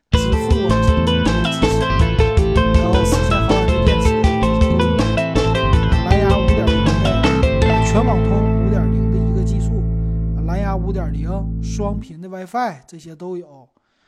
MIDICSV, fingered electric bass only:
0, 0, Header, 1, 2, 480
1, 0, Start_track
1, 0, Key_signature, 0, "minor"
1, 0, Tempo, 373367
1, 174, Time_signature, 5, 2, 24, 8
1, 8333, Tempo, 379267
1, 16627, End_track
2, 0, Start_track
2, 0, Title_t, "Fingered electric bass"
2, 0, Program_c, 0, 33
2, 173, Note_on_c, 0, 33, 85
2, 377, Note_off_c, 0, 33, 0
2, 883, Note_on_c, 0, 33, 73
2, 1091, Note_off_c, 0, 33, 0
2, 1248, Note_on_c, 0, 40, 91
2, 1555, Note_off_c, 0, 40, 0
2, 1602, Note_on_c, 0, 33, 78
2, 1810, Note_off_c, 0, 33, 0
2, 2081, Note_on_c, 0, 33, 100
2, 2188, Note_off_c, 0, 33, 0
2, 2194, Note_on_c, 0, 33, 71
2, 2303, Note_off_c, 0, 33, 0
2, 2438, Note_on_c, 0, 31, 76
2, 2545, Note_off_c, 0, 31, 0
2, 2567, Note_on_c, 0, 33, 94
2, 2772, Note_off_c, 0, 33, 0
2, 2808, Note_on_c, 0, 33, 80
2, 2911, Note_off_c, 0, 33, 0
2, 3050, Note_on_c, 0, 33, 91
2, 3253, Note_off_c, 0, 33, 0
2, 3286, Note_on_c, 0, 33, 85
2, 3389, Note_off_c, 0, 33, 0
2, 3401, Note_on_c, 0, 33, 75
2, 3607, Note_off_c, 0, 33, 0
2, 3644, Note_on_c, 0, 45, 81
2, 3889, Note_on_c, 0, 28, 83
2, 3908, Note_off_c, 0, 45, 0
2, 4294, Note_off_c, 0, 28, 0
2, 4370, Note_on_c, 0, 33, 76
2, 4470, Note_off_c, 0, 33, 0
2, 4498, Note_on_c, 0, 33, 79
2, 4696, Note_off_c, 0, 33, 0
2, 4851, Note_on_c, 0, 28, 74
2, 4950, Note_off_c, 0, 28, 0
2, 4967, Note_on_c, 0, 33, 90
2, 5170, Note_off_c, 0, 33, 0
2, 5679, Note_on_c, 0, 33, 82
2, 5885, Note_off_c, 0, 33, 0
2, 6041, Note_on_c, 0, 40, 90
2, 6348, Note_off_c, 0, 40, 0
2, 6396, Note_on_c, 0, 33, 79
2, 6604, Note_off_c, 0, 33, 0
2, 6881, Note_on_c, 0, 33, 90
2, 6985, Note_off_c, 0, 33, 0
2, 7003, Note_on_c, 0, 33, 82
2, 7107, Note_off_c, 0, 33, 0
2, 7238, Note_on_c, 0, 31, 76
2, 7344, Note_off_c, 0, 31, 0
2, 7369, Note_on_c, 0, 33, 100
2, 7573, Note_off_c, 0, 33, 0
2, 7607, Note_on_c, 0, 33, 82
2, 7711, Note_off_c, 0, 33, 0
2, 7850, Note_on_c, 0, 33, 85
2, 8056, Note_off_c, 0, 33, 0
2, 8093, Note_on_c, 0, 33, 91
2, 8196, Note_off_c, 0, 33, 0
2, 8205, Note_on_c, 0, 33, 69
2, 8413, Note_off_c, 0, 33, 0
2, 8449, Note_on_c, 0, 45, 94
2, 8679, Note_on_c, 0, 31, 81
2, 8697, Note_off_c, 0, 45, 0
2, 9090, Note_off_c, 0, 31, 0
2, 9159, Note_on_c, 0, 33, 75
2, 9281, Note_off_c, 0, 33, 0
2, 9281, Note_on_c, 0, 36, 85
2, 9488, Note_off_c, 0, 36, 0
2, 9643, Note_on_c, 0, 31, 68
2, 9747, Note_off_c, 0, 31, 0
2, 9769, Note_on_c, 0, 33, 86
2, 15281, Note_off_c, 0, 33, 0
2, 16627, End_track
0, 0, End_of_file